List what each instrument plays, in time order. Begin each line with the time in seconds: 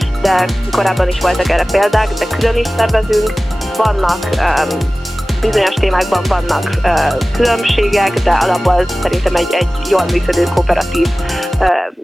Already playing: ambient pad D4 D5 G5, analog synth pad F6
0.01 analog synth bass A#1, grand piano A#2 D4 F4 G#4 A#4 F5, ambient pad A#4, kick, closed hi-hat, ride, tambourine, shaker
0.14 tambourine, high woodblock, shaker
0.25 open hi-hat, ride, tambourine, high conga
0.38 grand piano A#2 D4 F4 G#4 A#4 D5, analog synth bass A#2, closed hi-hat, tambourine, shaker
0.45 ambient pad F5 C6, snare, closed hi-hat, ride
0.49 kick, tambourine, shaker
0.63 snare, tambourine, shaker
0.73 grand piano A#2 D4 F4 G#4 A#4 F5, analog synth bass A#2, snare, open hi-hat, ride, tambourine
0.87 grand piano A#2 D4 F4 G#4 A#4 F5, closed hi-hat, tambourine, shaker
0.96 kick, snare, closed hi-hat, ride, tambourine, shaker
1.11 analog synth bass A#1, snare, ride, tambourine, shaker
1.21 grand piano A#2 D4 F4 G#4 A#4 G5, snare, open hi-hat, ride, tambourine
1.28 snare, ride
1.34 snare, closed hi-hat, ride, tambourine, high woodblock, shaker
1.40 snare, ride
1.45 analog synth bass A#1, kick, snare, closed hi-hat, ride, tambourine, shaker
1.58 closed hi-hat, tambourine, high woodblock, shaker
1.69 grand piano D4 F4 G#4 A#4 F5, open hi-hat, ride, tambourine, high conga
1.83 closed hi-hat, tambourine, shaker
1.93 analog synth bass F1, grand piano F3 D#4 F4 G#4 C5 F5, ambient pad F4, analog synth pad F6, kick, closed hi-hat, crash, ride, tambourine, shaker
2.07 tambourine, high woodblock, shaker
2.17 ambient pad C5, open hi-hat, ride, tambourine
2.31 analog synth bass F2, grand piano F3 D#4 F4 G#4 C5 D#5, closed hi-hat, ride, tambourine, shaker
2.40 ambient pad G5, kick, snare, closed hi-hat, ride, tambourine, shaker
2.55 tambourine, shaker
2.65 analog synth bass F2, grand piano F3 D#4 F4 G#4 C5 F5, open hi-hat, ride, tambourine
2.79 grand piano F3 D#4 F4 G#4 C5 F5, closed hi-hat, tambourine, shaker
2.89 kick, closed hi-hat, ride, tambourine, shaker
3.03 analog synth bass F1, tambourine, high conga, shaker
3.13 open hi-hat, ride, tambourine
3.27 closed hi-hat, tambourine, high woodblock, shaker
3.37 analog synth bass C2, grand piano F3 D#4 F4 G#4 C5 F5, kick, snare, closed hi-hat, shaker
3.51 grand piano F3 D#4 F4 G#4 C5 F5, closed hi-hat, tambourine, high conga, high woodblock, shaker
3.61 grand piano F3 D#4 F4 G#4 C5 G5, open hi-hat, ride, tambourine
3.74 closed hi-hat, ride, tambourine, shaker
3.85 analog synth bass F1, grand piano F3 D#4 F4 G#4 C5 F5, kick, closed hi-hat, ride, tambourine, shaker
3.99 tambourine, high woodblock, shaker
4.09 open hi-hat, ride, tambourine, high conga
4.23 analog synth bass F2, grand piano F3 D#4 F4 G#4 C5 D#5, closed hi-hat, tambourine, shaker
4.33 kick, snare, closed hi-hat, ride, tambourine, shaker
4.46 snare, tambourine, shaker
4.57 analog synth bass F2, grand piano F3 D#4 F4 G#4 C5 F5, open hi-hat, ride, tambourine
4.71 grand piano F3 D#4 F4 G#4 C5 F5, closed hi-hat, tambourine, shaker
4.81 kick, snare, closed hi-hat, ride, tambourine, shaker
4.95 analog synth bass F1, tambourine, shaker
5.05 snare, open hi-hat, ride, tambourine
5.19 closed hi-hat, high woodblock, shaker
5.29 analog synth bass C2, grand piano F3 D#4 F4 G#4 C5 F5, kick, snare, closed hi-hat, ride, tambourine, shaker
5.43 grand piano F3 D#4 F4 G#4 C5 F5, snare, closed hi-hat, tambourine, high woodblock, shaker
5.53 grand piano D#4 F4 G#4 C5 G5, open hi-hat, ride, tambourine
5.67 closed hi-hat, tambourine, shaker
5.77 analog synth bass G1, grand piano G3 D4 F4 G4 A#4 F5, ambient pad D4, kick, closed hi-hat, ride, tambourine, shaker
5.90 ambient pad D5, tambourine, high woodblock, shaker
6.01 open hi-hat, ride, tambourine
6.15 analog synth bass G2, grand piano G3 D4 F4 G4 A#4 D5, closed hi-hat, ride, tambourine, shaker
6.25 kick, snare, closed hi-hat, ride, tambourine, shaker
6.38 tambourine, shaker
6.49 analog synth bass G2, grand piano G3 D4 F4 G4 A#4 F5, open hi-hat, ride, tambourine
6.63 grand piano G3 D4 F4 G4 A#4 F5, closed hi-hat, tambourine, shaker
6.73 kick, closed hi-hat, ride, tambourine, shaker
6.86 analog synth bass G1, tambourine, high conga, shaker
6.97 open hi-hat, ride, tambourine
7.11 closed hi-hat, tambourine, high woodblock, shaker
7.21 analog synth bass D2, grand piano G3 D4 F4 G4 A#4 F5, kick, snare, closed hi-hat, ride, tambourine, shaker
7.34 grand piano G3 D4 F4 G4 A#4 F5, closed hi-hat, tambourine, high conga, high woodblock, shaker
7.45 grand piano A#2 D4 F4 G4 A#4 G5, open hi-hat, ride, tambourine
7.59 closed hi-hat, ride, tambourine, shaker
7.69 analog synth bass A#1, grand piano A#2 D4 F4 G#4 A#4 F5, ambient pad A#4, kick, closed hi-hat, ride, tambourine, shaker
7.82 tambourine, high woodblock, shaker
7.92 ambient pad F5, open hi-hat, ride, tambourine, high conga
8.07 grand piano A#2 D4 F4 G#4 A#4 D5, analog synth bass A#2, ambient pad C6, closed hi-hat, tambourine, shaker
8.17 kick, snare, closed hi-hat, ride, tambourine, shaker
8.30 snare, tambourine, shaker
8.41 grand piano A#2 D4 F4 G#4 A#4 F5, analog synth bass A#2, open hi-hat, ride, tambourine
8.55 grand piano A#2 D4 F4 G#4 A#4 F5, closed hi-hat, tambourine, shaker
8.65 kick, snare, closed hi-hat, ride, tambourine, shaker
8.78 analog synth bass F1, tambourine, shaker
8.89 grand piano A#2 D4 F4 G#4 A#4 G5, snare, open hi-hat, ride, tambourine
9.02 closed hi-hat, tambourine, high woodblock, shaker
9.13 analog synth bass A#1, kick, snare, closed hi-hat, ride, tambourine, shaker
9.26 snare, closed hi-hat, tambourine, high woodblock, shaker
9.37 grand piano D4 F4 G#4 A#4 F5, open hi-hat, ride, tambourine
9.51 closed hi-hat, tambourine, shaker
9.61 analog synth bass F1, grand piano F3 D#4 F4 G#4 C5 F5, ambient pad F4, kick, closed hi-hat, ride, tambourine, shaker
9.69 ambient pad C5
9.74 tambourine, high woodblock, shaker
9.85 open hi-hat, ride, tambourine
9.98 analog synth bass F2, grand piano F3 D#4 F4 G#4 C5 D#5, ambient pad G5, closed hi-hat, ride, tambourine, shaker
10.09 kick, snare, closed hi-hat, ride, tambourine, shaker
10.23 tambourine, shaker
10.33 analog synth bass F2, grand piano F3 D#4 F4 G#4 C5 F5, open hi-hat, ride, tambourine
10.47 grand piano F3 D#4 F4 G#4 C5 F5, closed hi-hat, tambourine, shaker
10.57 kick, closed hi-hat, ride, tambourine, shaker
10.70 analog synth bass F1, tambourine, high conga, shaker
10.81 open hi-hat, ride, tambourine
10.95 closed hi-hat, tambourine, high woodblock, shaker
11.05 analog synth bass C2, grand piano F3 D#4 F4 G#4 C5 F5, kick, snare, closed hi-hat, tambourine, shaker
11.19 grand piano F3 D#4 F4 G#4 C5 F5, closed hi-hat, tambourine, high conga, high woodblock, shaker
11.29 grand piano F3 D#4 F4 G#4 C5 G5, open hi-hat, ride, tambourine
11.43 closed hi-hat, ride, tambourine, shaker
11.53 analog synth bass F1, grand piano F3 D#4 F4 G#4 C5 F5, kick, closed hi-hat, ride, tambourine, shaker